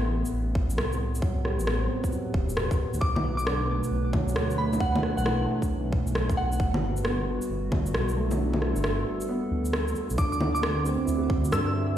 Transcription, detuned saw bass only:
0.00 0.23 A1 medium
0.34 0.77 A1 medium
0.78 1.58 C2 medium
1.59 1.89 A1 medium
2.34 2.78 E1 loud
2.94 3.01 D2 medium
3.01 3.81 B1 medium
3.91 4.35 B1 medium
4.36 5.16 D2 medium
5.18 5.47 B1 medium
5.70 6.37 B1 medium
6.38 6.59 B1 loud
6.60 7.40 G1 medium
7.50 7.93 G1 medium
7.95 8.74 B1 medium
8.76 9.05 G1 medium
9.51 9.95 D2 loud
10.11 10.18 B1 medium
10.18 10.98 D2 medium
11.08 11.52 D2 medium
11.53 11.98 G2 medium

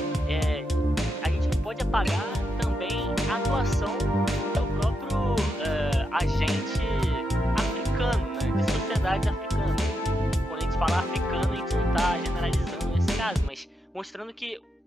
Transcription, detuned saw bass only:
0.15 0.25 D2 medium
0.29 0.39 D2 medium
0.42 0.52 D2 loud
0.70 0.80 D2 loud
0.84 0.94 D2 medium
0.98 1.08 A1 loud
1.25 1.35 D2 loud
1.39 1.49 D2 medium
1.52 1.63 G1 loud
1.80 1.90 G1 medium
1.94 2.04 G1 medium
2.08 2.18 G2 loud
2.35 2.45 G1 medium
2.49 2.59 G1 medium
2.62 2.73 A#1 loud
2.90 3.00 A#1 medium
3.04 3.14 A#1 medium
3.18 3.28 G1 loud
3.45 3.55 G1 loud
3.59 3.69 G1 medium
3.73 3.83 G1 loud
4.00 4.10 G1 loud
4.14 4.24 G2 medium
4.27 4.38 G1 loud
4.55 4.65 G1 medium
4.69 4.79 G1 medium
4.83 4.93 G1 loud
5.10 5.20 G1 medium
5.24 5.34 G1 medium
5.38 5.48 D2 loud
5.65 5.75 G1 loud
5.79 5.89 G1 medium
5.93 6.03 G1 loud
6.20 6.30 G1 loud
6.34 6.44 G1 medium
6.48 6.58 G2 loud
6.75 6.85 G1 medium
6.89 6.99 G1 medium
7.03 7.13 A#1 loud
7.30 7.40 A#1 medium
7.44 7.54 A#1 medium
7.58 7.68 G1 loud
7.85 7.96 G1 medium
7.99 8.09 G1 medium
8.13 8.23 G1 loud
8.41 8.51 G1 medium
8.54 8.64 G2 medium
8.68 8.78 G1 loud
8.95 9.06 G1 medium
9.09 9.20 G1 medium
9.23 9.33 G1 medium
9.51 9.61 G1 medium
9.64 9.75 G1 medium
9.78 9.88 D2 loud
10.06 10.16 G1 medium
10.20 10.30 G1 medium
10.33 10.43 F1 loud
10.61 10.71 F1 medium
10.74 10.85 F1 medium
10.88 10.98 F2 loud
11.16 11.26 F1 medium
11.29 11.40 F1 medium
11.43 11.53 A1 loud
11.70 11.81 A1 medium
11.84 11.95 A1 medium
11.98 12.08 F1 loud
12.26 12.36 F1 loud
12.39 12.50 F1 medium
12.53 12.63 F1 medium
12.81 12.91 F1 medium
12.95 13.05 F2 medium
13.08 13.18 F1 loud
13.36 13.46 F1 medium

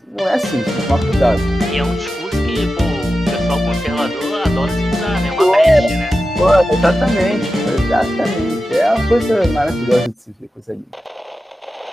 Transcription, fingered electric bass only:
1.14 1.32 A#1 medium
1.37 1.56 A#1 medium
1.74 1.92 A#1 medium
2.33 2.42 D2 medium
2.45 2.54 A#2 medium
2.56 2.65 A#1 medium
2.80 2.89 A#1 loud
3.03 3.22 A#1 medium
3.38 3.75 A#1 medium
3.87 4.05 A#2 medium
4.46 4.64 A#1 loud
4.71 4.88 A#1 medium
5.07 5.24 A#1 medium
5.66 5.75 C2 medium
5.77 5.86 A#2 medium
5.89 5.98 A#1 medium
6.12 6.21 A#1 loud
6.37 6.55 A1 medium
6.72 7.09 A#1 medium
7.20 7.38 A#2 medium
7.78 7.97 A#2 medium
8.03 8.21 A#2 medium
8.39 8.57 A#2 medium
8.97 9.07 D2 medium
9.10 9.19 A#2 medium
9.22 9.31 A#2 medium
9.44 9.54 A#2 medium
9.70 9.88 A#2 medium

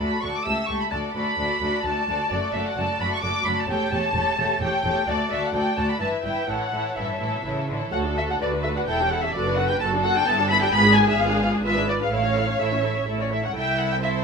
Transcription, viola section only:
0.00 0.22 A3 soft
0.00 0.21 F#4 soft
0.23 0.45 A3 soft
0.23 0.46 F#4 soft
0.46 0.68 A3 soft
0.46 0.67 G4 soft
0.69 0.91 A3 soft
0.69 0.91 G4 soft
0.92 1.14 A3 soft
0.92 1.14 F#4 soft
1.15 1.37 A3 soft
1.15 1.37 F#4 soft
1.38 1.60 A3 soft
1.38 1.60 F#4 soft
1.61 1.83 A3 soft
1.61 1.83 F#4 soft
1.84 2.06 A3 soft
1.84 2.06 F#4 soft
2.07 2.28 A3 soft
2.07 2.28 F#4 soft
2.29 2.52 A3 medium
2.29 2.52 F#4 soft
2.53 2.75 A3 soft
2.53 2.75 F#4 soft
2.76 2.99 A3 soft
2.76 2.99 F#4 soft
3.00 3.22 A3 soft
3.00 3.21 F#4 soft
3.23 3.45 A3 soft
3.23 3.45 F#4 soft
3.46 3.68 A3 soft
3.46 3.69 F#4 soft
3.70 3.91 A3 soft
3.70 3.91 G4 soft
3.92 4.15 A3 soft
3.92 4.15 G4 soft
4.16 4.38 A3 soft
4.16 4.38 G4 soft
4.39 4.61 A3 medium
4.39 4.60 G4 soft
4.61 4.83 A3 soft
4.61 4.83 G4 soft
4.84 5.06 A3 soft
4.84 5.07 G4 soft
5.08 5.29 A3 medium
5.08 5.30 F#4 soft
5.31 5.53 A3 soft
5.31 5.53 F#4 soft
5.54 5.76 A3 soft
5.54 5.76 F#4 soft
5.77 6.01 A3 soft
5.77 6.01 F#4 soft
6.00 6.22 E3 soft
6.00 6.23 E4 soft
6.24 6.47 E3 soft
6.24 6.47 E4 soft
6.48 6.71 E3 soft
6.48 6.71 E4 soft
6.72 6.95 E3 soft
6.72 6.95 E4 soft
6.96 7.19 E3 soft
6.96 7.19 E4 soft
7.20 7.43 E3 soft
7.20 7.43 E4 soft
7.44 7.68 E3 soft
7.44 7.68 E4 soft
7.69 7.93 E3 soft
7.69 7.93 E4 soft
7.93 8.04 F#4 soft
7.93 8.04 A4 soft
8.05 8.17 D4 soft
8.05 8.16 F#4 soft
8.17 8.28 F#4 soft
8.17 8.29 A4 soft
8.29 8.41 D4 soft
8.29 8.40 F#4 soft
8.41 8.52 F#4 soft
8.41 8.52 A4 soft
8.53 8.65 D4 soft
8.53 8.63 F#4 soft
8.65 8.76 F#4 soft
8.65 8.77 A4 soft
8.76 8.88 D4 soft
8.76 8.88 F#4 soft
8.89 9.00 E4 soft
8.89 8.99 A4 soft
9.00 9.12 C#4 soft
9.00 9.12 G4 soft
9.12 9.24 E4 soft
9.12 9.23 A4 soft
9.24 9.35 C#4 soft
9.24 9.35 G4 soft
9.35 9.46 F#4 medium
9.35 9.46 A4 medium
9.47 9.58 D4 soft
9.47 9.58 F#4 medium
9.59 9.69 F#4 medium
9.59 9.70 A4 soft
9.70 9.81 D4 soft
9.70 9.81 F#4 soft
9.82 9.92 F#4 soft
9.82 9.92 A4 medium
9.93 10.04 D4 medium
9.93 10.03 F#4 soft
10.04 10.15 F#4 soft
10.04 10.15 A4 medium
10.16 10.27 D4 medium
10.16 10.27 F#4 medium
10.27 10.38 B3 medium
10.27 10.38 E4 medium
10.39 10.50 D4 medium
10.39 10.50 G4 medium
10.51 10.62 B3 medium
10.51 10.62 E4 medium
10.62 10.73 D4 medium
10.62 10.73 G4 medium
10.73 10.84 B3 medium
10.73 10.83 F4 medium
10.84 10.95 D4 medium
10.84 10.95 G#4 medium
10.96 11.07 B3 medium
10.96 11.07 F4 medium
11.07 11.18 D4 medium
11.07 11.19 G#4 medium
11.18 11.29 B3 medium
11.18 11.29 F4 medium
11.29 11.42 D4 medium
11.29 11.41 G#4 soft
11.42 11.53 B3 medium
11.42 11.53 F4 medium
11.53 11.65 D4 medium
11.53 11.65 G#4 medium
11.65 11.76 B3 medium
11.65 11.76 F4 medium
11.77 11.89 D4 medium
11.77 11.89 G#4 soft
11.88 12.01 B3 soft
11.88 12.01 F4 soft
12.00 12.13 D4 soft
12.00 12.12 G#4 soft
12.12 12.23 E4 soft
12.12 12.23 A4 soft
12.24 12.36 C#4 soft
12.24 12.36 C#5 soft
12.36 12.48 E4 soft
12.36 12.49 A4 soft
12.48 12.60 C#4 soft
12.48 12.60 C#5 soft
12.60 12.72 E4 soft
12.60 12.71 A4 soft
12.72 12.84 C#4 soft
12.72 12.84 C#5 soft
12.84 12.96 E4 soft
12.84 12.96 A4 soft
12.96 13.08 C#4 soft
12.96 13.08 C#5 soft
13.08 13.19 E4 soft
13.08 13.19 A4 soft
13.20 13.32 C#4 soft
13.20 13.32 C#5 soft
13.32 13.44 E4 soft
13.32 13.44 A4 soft
13.44 13.56 C#4 soft
13.44 13.56 C#5 soft
13.56 14.00 E4 medium
13.56 14.00 A4 soft
14.02 14.23 E4 medium
14.02 14.23 A4 medium

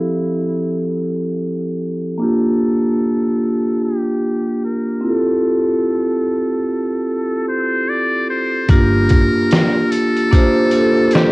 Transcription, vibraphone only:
0.00 1.76 F3 medium
0.00 1.74 C4 medium
0.00 1.75 E4 medium
0.00 1.77 G4 medium
0.00 1.78 A4 medium
2.18 4.99 A#3 medium
2.18 5.00 D4 medium
2.18 5.01 F4 medium
2.23 5.02 G4 medium
5.01 8.23 C4 medium
5.01 8.24 E4 medium
5.05 8.25 F4 medium
5.05 8.26 G4 soft
5.09 8.27 A4 medium
8.68 10.25 A#3 medium
8.68 10.25 D4 medium
8.68 10.26 F4 medium
8.68 10.26 G4 medium
10.31 10.70 A#3 medium
10.31 10.70 D4 medium
10.31 10.71 F4 medium
10.31 10.72 G4 medium
10.31 10.72 C5 medium
10.72 11.32 A#3 medium
10.72 11.32 D4 medium
10.72 11.32 F4 medium
10.72 11.32 G4 medium
10.72 11.32 A4 medium

